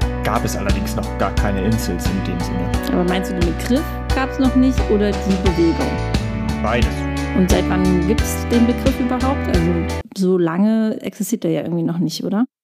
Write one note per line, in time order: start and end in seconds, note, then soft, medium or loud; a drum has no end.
0.01 0.66 B1 medium
0.01 1.00 B2 medium
0.01 1.00 F#3 medium
0.01 0.31 B3 medium
0.01 0.72 B3 medium
0.01 0.31 D4 medium
0.01 0.31 F#4 medium
0.01 0.31 B4 medium
0.01 kick medium
0.01 closed hi-hat medium
0.36 0.65 B3 medium
0.36 0.65 D4 medium
0.36 0.65 F#4 medium
0.36 0.66 C#5 medium
0.36 closed hi-hat medium
0.69 1.34 B1 medium
0.69 1.06 A3 medium
0.69 0.99 B3 medium
0.69 0.99 D4 medium
0.69 0.99 F#4 medium
0.69 1.00 A4 medium
0.69 kick loud
0.69 snare loud
0.69 closed hi-hat medium
1.03 1.33 B3 medium
1.03 4.79 B3 medium
1.03 1.33 D4 medium
1.03 1.33 F#4 medium
1.03 1.34 A4 medium
1.03 closed hi-hat medium
1.20 snare soft
1.37 2.02 B1 medium
1.37 1.67 B3 medium
1.37 1.67 D4 medium
1.37 1.67 F#4 medium
1.37 1.68 B4 loud
1.37 kick medium
1.37 closed hi-hat medium
1.71 2.01 B3 medium
1.71 2.01 D4 medium
1.71 2.01 F#4 medium
1.71 2.02 B4 medium
1.71 closed hi-hat medium
2.05 2.37 A1 medium
2.05 2.34 B3 medium
2.05 2.35 D4 medium
2.05 2.35 F#4 medium
2.05 2.35 B4 loud
2.05 kick medium
2.05 snare medium
2.05 closed hi-hat medium
2.39 2.74 A1 medium
2.39 2.69 B3 medium
2.39 2.69 D4 medium
2.39 2.69 F#4 medium
2.39 2.70 A4 medium
2.39 closed hi-hat medium
2.73 3.38 B1 medium
2.73 3.72 B2 medium
2.73 3.72 F#3 medium
2.73 3.03 B3 medium
2.73 3.03 D4 medium
2.73 3.03 F#4 medium
2.73 3.04 C#5 loud
2.73 kick loud
2.73 closed hi-hat medium
3.07 3.37 B3 medium
3.07 3.37 D4 medium
3.07 3.37 F#4 medium
3.07 3.38 B4 medium
3.07 closed hi-hat medium
3.41 4.40 B1 medium
3.41 3.71 B3 medium
3.41 3.71 D4 medium
3.41 3.71 F#4 medium
3.41 3.72 D5 medium
3.41 kick loud
3.41 snare loud
3.41 closed hi-hat medium
3.75 4.05 B3 medium
3.75 4.05 D4 medium
3.75 4.05 F#4 medium
3.75 4.06 D5 medium
3.75 closed hi-hat medium
4.09 4.39 B3 loud
4.09 4.39 D4 medium
4.09 4.39 F#4 medium
4.09 4.40 B4 loud
4.09 kick medium
4.09 closed hi-hat medium
4.43 5.11 B1 medium
4.43 4.73 B3 medium
4.43 4.73 D4 medium
4.43 4.74 F#4 medium
4.43 4.74 D5 medium
4.43 closed hi-hat medium
4.78 5.07 B3 medium
4.78 5.08 D4 medium
4.78 5.08 F#4 medium
4.78 5.08 B4 loud
4.78 kick medium
4.78 snare soft
5.11 5.43 C#2 medium
5.11 5.41 B3 medium
5.11 5.41 D4 medium
5.11 5.42 F#4 medium
5.11 5.42 B4 medium
5.11 snare medium
5.29 snare medium
5.45 5.94 D2 medium
5.45 6.44 A2 medium
5.45 5.80 D3 medium
5.45 5.80 F#3 medium
5.45 5.75 A3 loud
5.45 5.81 A3 loud
5.45 5.75 D4 medium
5.45 5.80 D4 medium
5.45 5.75 F#4 loud
5.45 5.78 F#4 medium
5.45 5.76 A4 loud
5.45 kick loud
5.45 crash medium
5.45 tambourine medium
5.79 6.09 A3 loud
5.79 6.14 A3 medium
5.79 6.09 D4 loud
5.79 6.14 D4 medium
5.79 6.14 F#4 medium
5.79 6.09 F#4 loud
5.79 6.10 B4 loud
5.79 closed hi-hat medium
5.79 tambourine medium
5.96 6.48 A1 medium
5.96 tambourine soft
6.14 6.48 D3 medium
6.14 6.48 F#3 medium
6.14 6.43 A3 medium
6.14 6.48 A3 medium
6.14 6.85 A3 medium
6.14 6.43 D4 medium
6.14 6.48 D4 medium
6.14 6.44 F#4 medium
6.14 6.47 F#4 medium
6.14 6.44 A4 medium
6.14 kick loud
6.14 snare loud
6.14 closed hi-hat medium
6.14 tambourine medium
6.48 6.80 C#2 medium
6.48 6.77 A3 medium
6.48 6.82 A3 soft
6.48 6.78 D4 medium
6.48 6.83 D4 medium
6.48 6.82 F#4 medium
6.48 6.78 F#4 medium
6.48 6.78 A4 medium
6.48 closed hi-hat medium
6.48 floor tom medium
6.48 tambourine medium
6.66 snare soft
6.66 tambourine soft
6.82 7.46 D2 medium
6.82 7.16 F#3 medium
6.82 7.11 A3 medium
6.82 7.17 A3 medium
6.82 7.51 C#4 loud
6.82 7.12 D4 medium
6.82 7.16 D4 medium
6.82 7.12 F#4 medium
6.82 7.14 F#4 medium
6.82 7.12 A4 medium
6.82 kick loud
6.82 closed hi-hat medium
6.82 tambourine soft
7.15 7.45 A3 medium
7.15 7.50 A3 medium
7.15 7.46 D4 medium
7.15 7.51 D4 medium
7.15 7.50 F#4 medium
7.15 7.46 F#4 medium
7.15 7.46 B4 medium
7.15 closed hi-hat medium
7.15 tambourine soft
7.49 7.82 D2 medium
7.49 7.84 D3 medium
7.49 7.85 F#3 medium
7.49 7.79 A3 medium
7.49 7.85 A3 medium
7.49 7.79 D4 medium
7.49 8.21 D4 loud
7.49 7.84 D4 medium
7.49 7.80 F#4 medium
7.49 7.83 F#4 medium
7.49 7.80 A4 loud
7.49 kick loud
7.49 snare loud
7.49 closed hi-hat medium
7.49 tambourine medium
7.84 8.16 D2 medium
7.84 8.13 A3 medium
7.84 8.18 A3 medium
7.84 8.13 D4 medium
7.84 8.18 D4 medium
7.84 8.18 F#4 medium
7.84 8.13 F#4 medium
7.84 8.14 A4 medium
7.84 closed hi-hat medium
7.84 tambourine soft
8.02 tambourine soft
8.17 8.70 E2 loud
8.17 9.16 B2 medium
8.17 8.52 E3 medium
8.17 8.47 B3 medium
8.17 8.53 B3 medium
8.17 8.72 B3 medium
8.17 8.47 D4 medium
8.17 8.52 D4 medium
8.17 8.48 E4 medium
8.17 8.48 G4 loud
8.17 8.51 G4 loud
8.17 kick loud
8.17 closed hi-hat loud
8.17 tambourine medium
8.52 8.81 B3 loud
8.52 8.86 B3 soft
8.52 8.81 D4 medium
8.52 8.86 D4 medium
8.52 8.82 E4 medium
8.52 8.86 G4 medium
8.52 8.82 G4 loud
8.52 closed hi-hat medium
8.52 tambourine medium
8.70 9.17 D2 medium
8.70 8.89 A3 medium
8.70 tambourine soft
8.86 9.20 E3 medium
8.86 9.15 B3 medium
8.86 9.21 B3 medium
8.86 9.16 D4 medium
8.86 9.20 D4 medium
8.86 9.16 E4 medium
8.86 9.16 G4 medium
8.86 9.18 G4 medium
8.86 kick loud
8.86 snare loud
8.86 closed hi-hat medium
8.86 tambourine medium
9.20 9.52 E2 medium
9.20 9.49 B3 medium
9.20 9.54 B3 soft
9.20 9.86 B3 medium
9.20 9.49 D4 medium
9.20 9.55 D4 soft
9.20 9.50 E4 medium
9.20 9.54 G4 medium
9.20 9.50 G4 medium
9.20 closed hi-hat medium
9.20 floor tom medium
9.20 tambourine soft
9.54 10.01 E2 medium
9.54 9.88 E3 medium
9.54 9.83 B3 medium
9.54 9.89 B3 medium
9.54 9.84 D4 medium
9.54 9.89 D4 medium
9.54 9.84 E4 medium
9.54 9.84 G4 medium
9.54 9.87 G4 medium
9.54 kick loud
9.54 closed hi-hat medium
9.54 tambourine soft
9.88 10.01 B3 medium
9.88 10.01 D4 medium
9.88 10.01 E4 medium
9.88 10.01 G4 medium
9.88 10.01 A4 medium
9.88 closed hi-hat medium
9.88 tambourine medium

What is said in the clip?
gab es allerdings noch gar keine Incels in dem Sinne. Aber meinst du, den Begriff gab es noch nicht oder die Bewegung? Mm, beides. Und seit wann gibt es den Begriff überhaupt? Also so lange existiert er ja irgendwie noch nicht, oder?